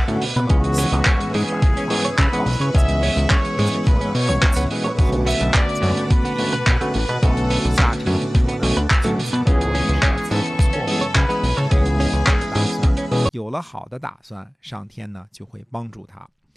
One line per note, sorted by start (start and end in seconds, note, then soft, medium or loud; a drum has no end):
0.00 9.43 B4 medium
0.00 0.22 F#5 loud
0.00 0.46 F#5 medium
0.00 0.48 B5 medium
0.00 0.46 D6 medium
0.07 0.18 A2 medium
0.07 0.23 D3 loud
0.07 0.23 A3 medium
0.07 0.15 A3 loud
0.07 0.23 B3 medium
0.07 0.23 C#4 medium
0.07 0.23 F#4 loud
0.07 closed hi-hat medium
0.22 0.33 B2 soft
0.22 open hi-hat loud
0.36 0.46 B2 medium
0.36 0.43 B4 medium
0.36 closed hi-hat medium
0.49 0.86 C#2 loud
0.49 1.30 E3 loud
0.49 1.30 G#3 loud
0.49 1.31 B3 loud
0.49 0.61 C#4 medium
0.49 1.31 C#4 medium
0.49 1.30 F#4 loud
0.49 1.31 G#4 loud
0.49 4.95 E5 medium
0.49 2.72 G#5 medium
0.49 4.95 C#6 medium
0.49 kick loud
0.49 closed hi-hat medium
0.64 closed hi-hat soft
0.78 0.85 C#4 loud
0.78 open hi-hat loud
0.92 1.02 C#2 loud
0.92 closed hi-hat medium
1.05 1.10 C#4 loud
1.05 kick loud
1.05 clap loud
1.05 closed hi-hat medium
1.20 closed hi-hat medium
1.34 1.44 G#2 medium
1.34 1.87 E3 medium
1.34 1.87 G#3 medium
1.34 1.42 G#3 loud
1.34 1.87 B3 medium
1.34 1.87 C#4 medium
1.34 1.87 G#4 medium
1.34 2.19 G#4 loud
1.34 open hi-hat medium
1.48 closed hi-hat medium
1.62 1.73 C#3 medium
1.62 kick loud
1.62 closed hi-hat medium
1.77 1.84 C#4 loud
1.77 closed hi-hat medium
1.90 2.05 E3 medium
1.90 2.05 G#3 medium
1.90 2.05 B3 medium
1.90 2.05 C#4 medium
1.90 2.05 G#4 loud
1.90 open hi-hat loud
2.04 2.15 C#3 soft
2.04 2.09 C#5 loud
2.04 closed hi-hat medium
2.18 2.28 C#3 medium
2.18 2.71 B4 loud
2.18 kick loud
2.18 clap loud
2.18 closed hi-hat medium
2.32 2.47 E3 loud
2.32 2.47 G#3 medium
2.32 2.47 B3 medium
2.32 2.40 B3 loud
2.32 2.47 C#4 medium
2.32 2.47 G#4 loud
2.32 closed hi-hat medium
2.46 2.56 B1 medium
2.46 open hi-hat medium
2.60 2.70 C#3 medium
2.60 2.68 C#5 medium
2.60 closed hi-hat medium
2.74 3.10 C#2 loud
2.74 3.55 E3 loud
2.74 3.55 G#3 loud
2.74 3.55 B3 medium
2.74 3.55 C#4 loud
2.74 2.85 C#4 medium
2.74 3.56 G#4 loud
2.74 3.27 E5 loud
2.74 9.43 F#5 medium
2.74 kick loud
2.74 closed hi-hat medium
2.88 closed hi-hat medium
3.03 3.10 C#4 loud
3.03 open hi-hat loud
3.17 3.26 C#2 loud
3.17 closed hi-hat medium
3.30 3.35 C#4 loud
3.30 3.83 C#5 loud
3.30 kick loud
3.30 clap loud
3.30 closed hi-hat medium
3.45 closed hi-hat medium
3.58 3.68 G#2 medium
3.58 4.11 E3 medium
3.58 4.11 G#3 medium
3.58 3.66 G#3 loud
3.58 4.11 B3 medium
3.58 4.11 C#4 medium
3.58 4.11 G#4 medium
3.58 open hi-hat loud
3.73 closed hi-hat soft
3.87 3.97 C#3 medium
3.87 4.15 B4 loud
3.87 kick loud
3.87 closed hi-hat medium
4.01 4.08 C#4 loud
4.01 closed hi-hat medium
4.14 4.30 B2 medium
4.14 4.68 C#5 loud
4.14 open hi-hat loud
4.29 4.38 B1 medium
4.29 4.67 E3 medium
4.29 4.68 G#3 medium
4.29 4.67 B3 medium
4.29 4.68 C#4 medium
4.29 4.33 C#5 loud
4.29 4.68 C#5 loud
4.29 closed hi-hat medium
4.42 kick loud
4.42 clap loud
4.42 closed hi-hat medium
4.56 4.66 C#2 medium
4.56 4.64 B3 loud
4.56 closed hi-hat medium
4.70 4.86 E3 medium
4.70 4.86 G#3 medium
4.70 4.86 B3 medium
4.70 4.86 C#4 medium
4.70 4.86 G#4 medium
4.70 open hi-hat medium
4.84 4.91 C#5 medium
4.84 closed hi-hat medium
4.98 5.34 B1 loud
4.98 5.79 D3 loud
4.98 5.79 A3 medium
4.98 5.09 B3 medium
4.98 5.80 B3 medium
4.98 5.80 C#4 loud
4.98 5.80 F#4 loud
4.98 9.43 A5 medium
4.98 9.43 D6 medium
4.98 kick loud
4.98 closed hi-hat medium
5.12 closed hi-hat soft
5.26 5.34 B3 loud
5.26 5.53 E5 loud
5.26 open hi-hat loud
5.41 5.51 B1 medium
5.41 closed hi-hat medium
5.54 5.59 B3 loud
5.54 6.07 D5 loud
5.54 kick loud
5.54 clap loud
5.54 closed hi-hat medium
5.69 closed hi-hat medium
5.82 5.93 F#2 medium
5.82 6.35 D3 medium
5.82 5.89 F#3 loud
5.82 6.35 A3 medium
5.82 6.36 B3 medium
5.82 6.36 C#4 medium
5.82 6.36 F#4 medium
5.82 open hi-hat loud
5.97 closed hi-hat medium
6.10 6.21 B2 medium
6.10 6.93 B4 loud
6.10 kick loud
6.10 closed hi-hat medium
6.25 6.32 B3 loud
6.25 closed hi-hat medium
6.38 6.54 D3 medium
6.38 6.54 A3 medium
6.38 6.54 B3 medium
6.38 6.54 C#4 medium
6.38 6.54 F#4 loud
6.38 open hi-hat loud
6.52 6.64 B2 soft
6.52 6.57 B4 loud
6.52 closed hi-hat medium
6.67 6.77 B2 medium
6.67 kick loud
6.67 clap loud
6.67 closed hi-hat medium
6.80 6.95 D3 medium
6.80 6.96 A3 medium
6.80 6.88 A3 loud
6.80 6.96 B3 medium
6.80 6.96 C#4 medium
6.80 6.96 F#4 loud
6.80 closed hi-hat medium
6.94 7.05 A1 medium
6.94 7.21 B4 medium
6.94 open hi-hat medium
7.09 7.19 B2 medium
7.09 7.16 B4 medium
7.09 closed hi-hat medium
7.23 7.58 B1 loud
7.23 8.03 D3 loud
7.23 8.04 A3 loud
7.23 7.33 B3 medium
7.23 8.04 B3 loud
7.23 8.04 C#4 loud
7.23 8.04 F#4 loud
7.23 8.07 A4 loud
7.23 kick loud
7.23 closed hi-hat medium
7.37 closed hi-hat medium
7.50 7.58 B3 loud
7.50 open hi-hat loud
7.65 7.75 B1 loud
7.65 closed hi-hat medium
7.78 7.83 B3 loud
7.78 kick loud
7.78 clap loud
7.78 closed hi-hat medium
7.93 closed hi-hat medium
8.06 8.17 F#2 loud
8.06 8.59 D3 medium
8.06 8.14 F#3 loud
8.06 8.59 A3 medium
8.06 8.60 B3 medium
8.06 8.60 C#4 medium
8.06 8.60 F#4 medium
8.06 open hi-hat medium
8.22 closed hi-hat medium
8.35 8.46 B2 medium
8.35 kick loud
8.35 closed hi-hat medium
8.48 8.56 B3 loud
8.48 closed hi-hat medium
8.62 8.73 B1 medium
8.62 8.77 D3 medium
8.62 8.78 A3 medium
8.62 8.78 B3 medium
8.62 8.78 C#4 medium
8.62 8.78 F#4 loud
8.62 open hi-hat loud
8.77 8.87 D2 loud
8.77 8.81 B4 loud
8.77 closed hi-hat medium
8.91 kick loud
8.91 clap loud
8.91 closed hi-hat medium
9.04 9.15 A2 medium
9.04 9.19 D3 loud
9.04 9.12 A3 loud
9.04 9.20 A3 medium
9.04 9.20 B3 medium
9.04 9.20 C#4 medium
9.04 9.20 F#4 loud
9.04 closed hi-hat medium
9.19 9.30 B2 soft
9.19 open hi-hat loud
9.33 9.43 B2 medium
9.33 9.40 B4 medium
9.33 closed hi-hat medium
9.45 9.83 C#2 loud
9.45 10.27 E3 loud
9.45 10.27 G#3 loud
9.45 10.27 B3 medium
9.45 10.28 C#4 loud
9.45 9.58 C#4 medium
9.45 10.27 G#4 loud
9.45 10.28 G#4 loud
9.45 13.29 B4 medium
9.45 13.29 E5 medium
9.45 13.29 G#5 medium
9.45 11.69 C#6 medium
9.45 kick loud
9.45 closed hi-hat medium
9.61 closed hi-hat medium
9.75 9.82 C#4 loud
9.75 open hi-hat loud
9.89 9.99 C#2 loud
9.89 closed hi-hat medium
10.03 10.07 C#4 loud
10.03 kick loud
10.03 clap loud
10.03 closed hi-hat medium
10.18 closed hi-hat medium
10.30 10.41 G#2 medium
10.30 10.84 E3 medium
10.30 10.38 G#3 loud
10.30 10.84 B3 medium
10.30 10.84 C#4 medium
10.30 11.15 A4 loud
10.30 10.84 B4 medium
10.30 open hi-hat loud
10.45 closed hi-hat medium
10.59 10.70 C#3 medium
10.59 kick loud
10.59 closed hi-hat medium
10.73 10.80 C#4 loud
10.73 closed hi-hat medium
10.87 11.02 E3 medium
10.87 11.02 G#3 medium
10.87 11.02 B3 medium
10.87 11.02 C#4 medium
10.87 11.02 G#4 loud
10.87 open hi-hat loud
11.01 11.12 C#3 soft
11.01 11.05 C#5 loud
11.01 closed hi-hat medium
11.15 11.25 C#3 medium
11.15 11.57 B4 loud
11.15 kick loud
11.15 clap loud
11.15 closed hi-hat medium
11.29 11.44 E3 loud
11.29 11.44 G#3 medium
11.29 11.36 B3 loud
11.29 11.44 B3 medium
11.29 11.44 C#4 medium
11.29 11.44 G#4 loud
11.29 closed hi-hat medium
11.43 11.53 B1 medium
11.43 open hi-hat loud
11.57 11.67 C#3 medium
11.57 11.72 A4 loud
11.57 11.64 C#5 medium
11.57 closed hi-hat medium
11.71 12.07 C#2 loud
11.71 12.52 E3 loud
11.71 12.52 G#3 loud
11.71 12.52 B3 medium
11.71 11.82 C#4 medium
11.71 12.53 C#4 medium
11.71 13.29 G#4 loud
11.71 12.53 G#4 loud
11.71 13.29 B5 medium
11.71 kick loud
11.71 closed hi-hat medium
11.86 closed hi-hat medium
12.00 12.07 C#4 loud
12.00 open hi-hat loud
12.13 12.23 C#2 loud
12.13 closed hi-hat medium
12.27 12.32 C#4 loud
12.27 kick loud
12.27 clap loud
12.27 closed hi-hat medium
12.41 closed hi-hat medium
12.55 12.65 G#2 medium
12.55 13.08 E3 medium
12.55 13.08 G#3 medium
12.55 12.63 G#3 loud
12.55 13.08 B3 medium
12.55 13.08 C#4 medium
12.55 13.09 G#4 medium
12.55 open hi-hat loud
12.70 closed hi-hat medium
12.83 12.94 C#3 medium
12.83 kick loud
12.83 closed hi-hat medium
12.97 13.05 C#4 loud
12.97 closed hi-hat medium
13.11 13.27 B2 loud
13.11 13.26 E3 medium
13.11 13.26 G#3 medium
13.11 13.26 B3 medium
13.11 13.27 C#4 medium
13.11 13.27 G#4 loud
13.11 open hi-hat loud
13.25 13.29 B1 medium
13.25 13.29 C#5 loud
13.25 closed hi-hat medium